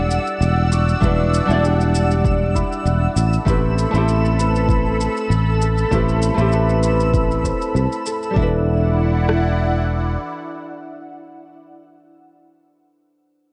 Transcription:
Already playing: E1 G3 D4 E4 G4 A4 D5 F#5 E6
0.11 shaker
0.27 shaker
0.40 E1, shaker
0.71 F#4, shaker
0.89 shaker
1.00 E1 G3 D4 E4 F#4 B4, kick, shaker
1.34 shaker
1.45 E1 G3 D4 E4
1.50 D5 F#5, shaker
1.63 G4, shaker
1.81 shaker
1.95 shaker
2.11 shaker
2.24 D4, kick, shaker
2.55 E4, kick, shaker
2.72 shaker
2.85 E1, shaker
3.16 A1 A4 B5, shaker
3.33 shaker
3.45 A1 A3 C4 E4 G4 B4, kick, shaker
3.78 shaker
3.91 A1 A3 C4 E4, shaker
3.96 G4
4.08 shaker
4.25 shaker
4.38 B4, shaker
4.56 shaker
4.69 E4, kick, shaker
5.01 shaker
5.17 shaker
5.30 A1, shaker
5.61 A4, shaker
5.78 shaker
5.90 A1 A3 C4 E4 G4 B4, kick, shaker
6.09 shaker
6.22 shaker
6.34 A1 A3 C4 E4, shaker
6.40 G4
6.52 B4, shaker
6.70 shaker
6.83 shaker
7.00 shaker
7.14 E4, kick, shaker
7.31 shaker
7.44 C5, kick, shaker
7.62 shaker
7.75 C2, shaker
7.92 shaker
8.06 A4, shaker
8.23 shaker
8.30 G3 D4
8.36 E1 D4 E4 F#4 D5 F#5, kick
8.42 B4
9.29 cross-stick

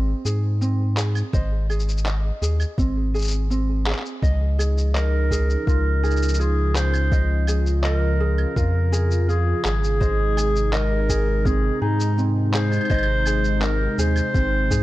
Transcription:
Already playing: G#1 C4 G#4 D#5
0.25 G#2 G#4, shaker
0.61 C4, shaker
0.97 G#4, clap, shaker
1.15 claves, shaker
1.33 G#1 C5 D#5, kick, shaker
1.69 G#4, claves, shaker
1.80 shaker
1.89 shaker
1.98 shaker
2.06 D#5, clap, shaker
2.42 D#2 G#4, shaker
2.60 claves, shaker
2.78 G#1 C4, kick, shaker
3.14 G#4, shaker
3.18 shaker
3.21 shaker
3.24 shaker
3.27 shaker
3.30 shaker
3.33 shaker
3.50 C4, shaker
3.86 G#4, clap
3.92 clap
3.99 clap
4.06 shaker
4.22 C#2 C#3 F3 D#4 D#5, kick, shaker
4.59 G#4, claves, shaker
4.78 shaker
4.94 A#4 D#5, clap, shaker
5.31 G#4, kick, shaker
5.50 shaker
5.67 C#2 F4 A#4, kick, shaker
6.03 G#4, shaker
6.10 shaker
6.16 shaker
6.22 shaker
6.28 shaker
6.34 shaker
6.39 F4 G#4, shaker
6.75 G#4 C5, clap, shaker
6.94 claves, shaker
7.12 F4 D#5, kick, shaker
7.47 G#4, claves, shaker
7.66 shaker
7.84 A#4 D#5, clap, shaker
8.20 G#4
8.38 claves
8.56 F2 F4 A#4, kick, shaker
8.92 G#4, shaker
9.11 shaker
9.29 F4 G#4, shaker
9.64 G#1 G#4, clap, shaker
9.84 shaker
10.00 C3 G#3 D#4 C5 D#5, kick, shaker
10.37 G#4, claves, shaker
10.56 shaker
10.73 A#4 D#5, clap, shaker
11.09 G#4, kick, shaker
11.45 C4 G#4, kick, shaker
11.81 G#2 D#4 G#4
12.00 shaker
12.18 C4, shaker
12.54 G#4 C5, clap, shaker
12.72 claves, shaker
12.76 claves
12.81 claves
12.85 claves
12.90 G#1 C5 D#5, kick, claves, shaker
12.94 claves
12.98 claves
13.03 claves
13.25 G#4, claves, shaker
13.44 shaker
13.62 A#4 D#5, clap, shaker
13.98 D#2 G#4 C5, shaker
14.16 claves, shaker
14.34 G#1 C4, kick, shaker
14.71 G#2 G#4, kick, shaker

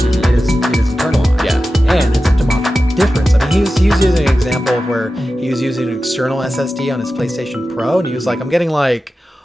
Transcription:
Already playing: B1 B3 D4 F#4 A4 C#5
0.13 closed hi-hat, high conga, maracas
0.23 F#1 B3, kick, clap, closed hi-hat, djembe tone, maracas
0.38 djembe bass, maracas
0.48 B3, mid tom, high conga, maracas
0.63 clap, closed hi-hat, maracas
0.74 B1 B3 F#5, kick, closed hi-hat, maracas
0.90 maracas
0.99 D4, clap, djembe slap, djembe tone, maracas
1.13 B1, closed hi-hat, mid tom, high conga, low conga, djembe bass, maracas
1.24 B4, kick, closed hi-hat, maracas
1.39 clap, closed hi-hat, djembe slap, maracas
1.49 B1 E4, maracas
1.64 closed hi-hat, djembe slap, maracas
1.74 E4, kick, closed hi-hat, djembe tone, djembe bass, low conga, maracas
1.89 B1, clap, maracas
1.99 F#4, high conga, maracas
2.14 closed hi-hat, low conga, maracas
2.25 F#1 B3, kick, clap, closed hi-hat, djembe tone, high conga, maracas
2.40 mid tom, maracas
2.50 B3, djembe slap, djembe tone, low conga, maracas
2.65 clap, closed hi-hat, maracas
2.76 B1 B3, kick, closed hi-hat, maracas
2.90 closed hi-hat, maracas
3.00 D4, kick, clap, djembe slap, djembe tone, maracas
3.15 B1, closed hi-hat, mid tom, low conga, djembe bass, maracas
3.26 B4, kick, closed hi-hat, maracas
3.40 clap, closed hi-hat, djembe slap, maracas
3.51 B1 E4, maracas
3.65 closed hi-hat, djembe slap, maracas
3.76 E4, kick, closed hi-hat, maracas
3.91 B1, clap, closed hi-hat, djembe slap, maracas
4.01 F#4, high conga, low conga, maracas
4.16 closed hi-hat, high conga, maracas
4.26 F#1 B3, kick, clap, closed hi-hat, djembe tone, maracas
4.41 closed hi-hat, djembe tone, djembe bass, maracas
4.52 B3, mid tom, high conga, maracas
4.66 clap, closed hi-hat, maracas
4.77 B3 D4 F#4 A4 C#5
5.02 D4
5.17 mid tom
5.28 B4
5.53 E4
5.78 E4
6.03 F#4
6.28 B3
6.43 mid tom
6.54 B3
6.79 B3
7.04 D4
7.19 mid tom
7.29 B4
7.54 E4
7.80 E4
8.05 F#4
8.30 B3

